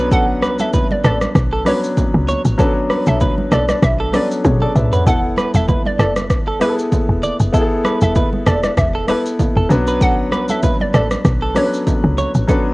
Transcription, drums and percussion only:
0.12 kick loud
0.12 shaker medium
0.42 cross-stick loud
0.42 high conga medium
0.42 shaker medium
0.59 high conga medium
0.59 shaker medium
0.74 kick loud
0.74 low conga medium
0.74 shaker medium
0.91 high conga medium
1.04 cross-stick loud
1.04 low conga medium
1.04 shaker medium
1.21 cross-stick medium
1.21 high conga medium
1.21 shaker medium
1.35 kick loud
1.35 cross-stick medium
1.35 shaker medium
1.66 cross-stick medium
1.66 open hi-hat medium
1.66 high conga medium
1.66 shaker medium
1.84 shaker medium
1.97 kick medium
1.97 low conga medium
1.97 shaker medium
2.28 low conga medium
2.28 shaker medium
2.45 shaker medium
2.59 kick loud
2.59 shaker medium
2.90 cross-stick loud
2.90 open hi-hat medium
2.90 high conga medium
2.90 shaker medium
3.06 high conga medium
3.06 shaker medium
3.21 kick loud
3.21 low conga medium
3.21 shaker medium
3.38 high conga medium
3.52 cross-stick medium
3.52 low conga medium
3.52 shaker medium
3.69 cross-stick medium
3.69 high conga medium
3.69 shaker medium
3.83 kick loud
3.83 cross-stick loud
3.83 shaker medium
4.13 cross-stick medium
4.13 open hi-hat medium
4.13 high conga medium
4.13 shaker medium
4.31 shaker medium
4.45 kick loud
4.45 high tom medium
4.45 low conga medium
4.45 shaker medium
4.76 mid tom medium
4.76 low conga medium
4.76 shaker medium
4.92 floor tom loud
4.92 shaker medium
5.06 kick loud
5.06 shaker medium
5.37 cross-stick medium
5.37 high conga medium
5.37 shaker medium
5.54 high conga medium
5.54 shaker medium
5.68 kick loud
5.68 low conga medium
5.68 shaker medium
5.85 high conga medium
5.99 cross-stick loud
5.99 low conga medium
5.99 shaker medium
6.16 cross-stick medium
6.16 high conga medium
6.16 shaker medium
6.30 kick loud
6.30 cross-stick medium
6.30 shaker medium
6.61 cross-stick medium
6.61 open hi-hat medium
6.61 high conga medium
6.61 shaker medium
6.79 shaker medium
6.92 kick loud
6.92 low conga medium
6.92 shaker medium
7.23 low conga medium
7.23 shaker medium
7.40 shaker medium
7.54 kick loud
7.54 shaker medium
7.84 cross-stick loud
7.84 high conga medium
7.84 shaker medium
8.01 high conga medium
8.01 shaker medium
8.16 kick loud
8.16 low conga medium
8.16 shaker medium
8.33 high conga medium
8.47 cross-stick loud
8.47 low conga medium
8.47 shaker medium
8.64 cross-stick loud
8.64 high conga medium
8.64 shaker medium
8.77 kick loud
8.77 cross-stick medium
8.77 shaker medium
9.08 cross-stick medium
9.08 open hi-hat medium
9.08 high conga medium
9.08 shaker medium
9.26 shaker medium
9.39 kick medium
9.39 low conga medium
9.39 shaker medium
9.71 low conga medium
9.71 shaker medium
9.87 shaker medium
10.01 kick loud
10.01 shaker medium
10.32 cross-stick loud
10.32 high conga medium
10.32 shaker medium
10.49 high conga medium
10.49 shaker medium
10.63 kick loud
10.63 low conga medium
10.63 shaker medium
10.80 high conga medium
10.94 cross-stick loud
10.94 low conga medium
10.94 shaker medium
11.11 cross-stick medium
11.11 high conga medium
11.11 shaker medium
11.25 kick loud
11.25 cross-stick medium
11.25 shaker medium
11.55 cross-stick medium
11.55 open hi-hat medium
11.55 high conga medium
11.55 shaker medium
11.74 shaker medium
11.87 kick loud
11.87 low conga medium
11.87 shaker medium
12.18 low conga medium
12.18 shaker medium
12.35 shaker medium
12.49 kick loud
12.49 shaker medium

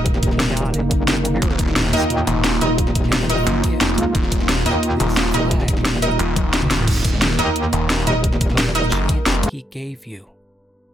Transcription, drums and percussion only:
0.06 kick loud
0.06 closed hi-hat medium
0.14 snare soft
0.23 kick loud
0.23 closed hi-hat medium
0.23 shaker medium
0.31 snare soft
0.40 snare loud
0.40 closed hi-hat medium
0.57 closed hi-hat medium
0.57 shaker medium
0.65 shaker soft
0.74 closed hi-hat medium
0.91 kick loud
0.91 closed hi-hat medium
0.91 shaker medium
1.08 snare loud
1.08 closed hi-hat medium
1.16 snare soft
1.16 shaker soft
1.25 closed hi-hat medium
1.25 shaker medium
1.42 kick loud
1.42 closed hi-hat medium
1.51 snare soft
1.59 kick loud
1.59 closed hi-hat medium
1.59 shaker medium
1.68 snare soft
1.76 snare loud
1.76 closed hi-hat medium
1.93 closed hi-hat medium
1.93 shaker medium
2.10 closed hi-hat medium
2.27 closed hi-hat medium
2.27 shaker medium
2.44 snare loud
2.44 closed hi-hat medium
2.61 closed hi-hat medium
2.61 shaker medium
2.78 kick loud
2.78 closed hi-hat medium
2.87 snare soft
2.95 kick loud
2.95 closed hi-hat medium
2.95 shaker medium
3.04 snare soft
3.12 snare loud
3.12 closed hi-hat medium
3.30 closed hi-hat medium
3.30 shaker medium
3.38 shaker soft
3.47 closed hi-hat medium
3.64 kick loud
3.64 closed hi-hat medium
3.64 shaker medium
3.81 snare loud
3.81 closed hi-hat medium
3.89 snare soft
3.89 shaker soft
3.98 closed hi-hat loud
3.98 shaker medium
4.15 kick loud
4.15 closed hi-hat medium
4.23 snare soft
4.32 kick loud
4.32 closed hi-hat medium
4.32 shaker medium
4.40 snare soft
4.49 snare loud
4.49 closed hi-hat medium
4.66 closed hi-hat loud
4.66 shaker medium
4.83 closed hi-hat medium
5.00 closed hi-hat medium
5.00 shaker medium
5.17 snare loud
5.17 closed hi-hat medium
5.34 closed hi-hat loud
5.34 shaker medium
5.51 kick loud
5.51 closed hi-hat medium
5.60 snare soft
5.68 kick loud
5.68 closed hi-hat medium
5.68 shaker medium
5.77 snare soft
5.85 snare loud
5.85 closed hi-hat medium
6.02 closed hi-hat loud
6.02 shaker medium
6.11 shaker soft
6.19 closed hi-hat medium
6.36 kick loud
6.36 closed hi-hat medium
6.36 high tom medium
6.36 shaker medium
6.53 snare loud
6.53 closed hi-hat medium
6.62 kick medium
6.62 snare soft
6.62 mid tom medium
6.62 shaker soft
6.71 snare loud
6.71 closed hi-hat medium
6.71 shaker medium
6.79 mid tom medium
6.88 kick loud
6.88 closed hi-hat medium
6.88 crash medium
6.96 snare soft
7.05 kick loud
7.05 closed hi-hat medium
7.05 shaker medium
7.13 snare soft
7.22 snare loud
7.22 closed hi-hat medium
7.39 closed hi-hat loud
7.39 shaker medium
7.56 closed hi-hat medium
7.73 closed hi-hat medium
7.73 shaker medium
7.90 snare loud
7.90 closed hi-hat medium
8.07 closed hi-hat loud
8.07 shaker medium
8.24 kick loud
8.24 closed hi-hat medium
8.32 snare soft
8.41 kick loud
8.41 closed hi-hat medium
8.41 shaker medium
8.49 snare soft
8.58 snare loud
8.58 closed hi-hat medium
8.75 closed hi-hat medium
8.75 shaker medium
8.84 shaker soft
8.92 closed hi-hat medium
9.09 kick loud
9.09 closed hi-hat medium
9.09 shaker medium
9.26 snare loud
9.26 closed hi-hat medium
9.35 snare soft
9.35 shaker soft
9.43 closed hi-hat medium
9.43 shaker medium

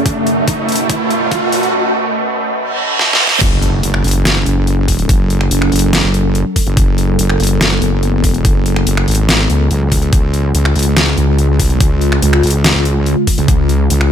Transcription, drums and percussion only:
0.06 kick loud
0.06 closed hi-hat medium
0.27 closed hi-hat medium
0.48 kick loud
0.48 closed hi-hat medium
0.69 closed hi-hat soft
0.72 closed hi-hat medium
0.76 closed hi-hat medium
0.90 kick loud
0.90 closed hi-hat medium
1.11 closed hi-hat medium
1.31 kick loud
1.31 closed hi-hat medium
1.52 open hi-hat medium
1.63 closed hi-hat soft
2.99 snare medium
3.13 snare medium
3.27 snare loud
3.41 kick loud
3.41 closed hi-hat medium
3.41 crash loud
3.62 closed hi-hat medium
3.83 closed hi-hat medium
3.94 finger snap medium
4.04 closed hi-hat medium
4.04 open hi-hat medium
4.11 closed hi-hat medium
4.25 finger snap medium
4.25 snare loud
4.25 closed hi-hat medium
4.46 closed hi-hat medium
4.67 closed hi-hat medium
4.88 kick medium
4.88 open hi-hat loud
4.99 closed hi-hat soft
5.09 kick loud
5.09 closed hi-hat medium
5.30 closed hi-hat medium
5.41 finger snap medium
5.51 closed hi-hat medium
5.62 finger snap medium
5.72 closed hi-hat medium
5.72 open hi-hat medium
5.79 closed hi-hat medium
5.93 snare loud
5.93 closed hi-hat medium
6.14 closed hi-hat medium
6.35 closed hi-hat medium
6.56 kick medium
6.56 open hi-hat loud
6.67 closed hi-hat soft
6.77 kick loud
6.77 closed hi-hat medium
6.98 closed hi-hat medium
7.19 closed hi-hat medium
7.30 finger snap medium
7.40 closed hi-hat medium
7.40 open hi-hat medium
7.47 closed hi-hat medium
7.61 finger snap medium
7.61 snare loud
7.61 closed hi-hat medium
7.82 closed hi-hat medium
8.03 closed hi-hat medium
8.24 kick medium
8.24 open hi-hat medium
8.34 closed hi-hat soft
8.45 kick loud
8.45 closed hi-hat medium
8.66 closed hi-hat medium
8.76 finger snap medium
8.87 closed hi-hat medium
8.97 finger snap medium
9.08 closed hi-hat medium
9.08 open hi-hat medium
9.15 closed hi-hat medium
9.29 snare loud
9.29 closed hi-hat medium
9.50 closed hi-hat medium
9.71 closed hi-hat medium
9.92 kick medium
9.92 open hi-hat medium
10.02 closed hi-hat soft
10.13 kick loud
10.13 closed hi-hat medium
10.34 closed hi-hat medium
10.55 closed hi-hat medium
10.65 finger snap medium
10.76 closed hi-hat medium
10.76 open hi-hat medium
10.83 closed hi-hat medium
10.97 finger snap medium
10.97 snare loud
10.97 closed hi-hat medium
11.18 closed hi-hat medium
11.38 closed hi-hat medium
11.60 kick medium
11.60 open hi-hat medium
11.70 closed hi-hat soft
11.80 kick loud
11.80 closed hi-hat medium
12.01 closed hi-hat medium
12.12 finger snap medium
12.22 closed hi-hat medium
12.33 finger snap medium
12.43 closed hi-hat medium
12.43 open hi-hat medium
12.50 closed hi-hat medium
12.64 snare loud
12.64 closed hi-hat medium
12.85 closed hi-hat medium
13.06 closed hi-hat soft
13.27 kick medium
13.27 open hi-hat medium
13.38 closed hi-hat soft
13.48 kick loud
13.48 closed hi-hat medium
13.69 closed hi-hat medium
13.90 closed hi-hat medium
14.01 finger snap medium

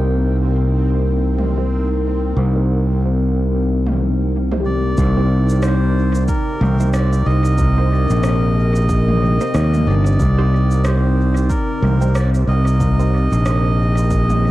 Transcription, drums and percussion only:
1.38 mid tom medium
3.86 mid tom medium
4.52 mid tom medium
4.98 kick loud
4.98 shaker medium
5.49 shaker soft
5.63 cross-stick medium
5.63 shaker medium
6.15 shaker soft
6.28 kick loud
6.28 shaker medium
6.61 mid tom medium
6.80 shaker soft
6.94 cross-stick medium
6.94 shaker medium
7.13 shaker soft
7.45 shaker soft
7.58 kick loud
7.58 shaker medium
8.10 shaker soft
8.24 cross-stick medium
8.24 shaker medium
8.76 shaker soft
8.89 kick loud
8.89 shaker medium
9.08 mid tom medium
9.41 shaker soft
9.55 cross-stick medium
9.55 shaker medium
9.74 mid tom medium
9.74 shaker soft
10.06 shaker soft
10.20 kick loud
10.20 shaker medium
10.71 shaker soft
10.85 cross-stick medium
10.85 shaker medium
11.37 shaker soft
11.50 kick loud
11.50 shaker medium
11.83 mid tom medium
12.02 shaker soft
12.15 cross-stick medium
12.15 shaker medium
12.35 shaker soft
12.67 shaker soft
12.80 kick loud
12.80 shaker medium
13.00 shaker soft
13.32 shaker soft
13.46 cross-stick medium
13.46 shaker soft
13.98 shaker soft
14.11 kick loud
14.11 shaker medium
14.30 mid tom medium
14.30 shaker soft

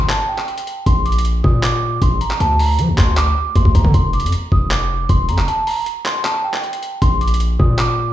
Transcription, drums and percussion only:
0.09 clap loud
0.09 closed hi-hat medium
0.38 clap medium
0.48 closed hi-hat soft
0.58 closed hi-hat medium
0.67 closed hi-hat medium
0.86 kick loud
0.86 closed hi-hat medium
1.06 closed hi-hat medium
1.12 closed hi-hat medium
1.19 closed hi-hat medium
1.25 closed hi-hat medium
1.44 kick loud
1.63 clap loud
1.63 closed hi-hat medium
2.02 kick loud
2.02 closed hi-hat medium
2.21 closed hi-hat medium
2.31 clap medium
2.40 closed hi-hat medium
2.59 open hi-hat medium
2.79 closed hi-hat medium
2.98 kick medium
2.98 clap loud
3.17 clap loud
3.17 closed hi-hat medium
3.56 kick medium
3.56 closed hi-hat medium
3.65 kick medium
3.75 kick loud
3.75 closed hi-hat medium
3.85 kick loud
3.94 kick loud
3.94 closed hi-hat medium
4.13 closed hi-hat medium
4.20 closed hi-hat medium
4.26 closed hi-hat medium
4.32 closed hi-hat medium
4.52 kick medium
4.71 clap loud
4.71 closed hi-hat medium
5.09 kick loud
5.09 closed hi-hat medium
5.29 closed hi-hat medium
5.38 clap medium
5.48 closed hi-hat medium
5.67 open hi-hat medium
5.86 closed hi-hat medium
6.06 clap loud
6.25 clap loud
6.25 closed hi-hat medium
6.54 clap medium
6.63 closed hi-hat soft
6.73 closed hi-hat medium
6.83 closed hi-hat medium
7.02 kick loud
7.02 closed hi-hat medium
7.21 closed hi-hat medium
7.28 closed hi-hat medium
7.34 closed hi-hat medium
7.40 closed hi-hat medium
7.60 kick loud
7.79 clap loud
7.79 closed hi-hat medium

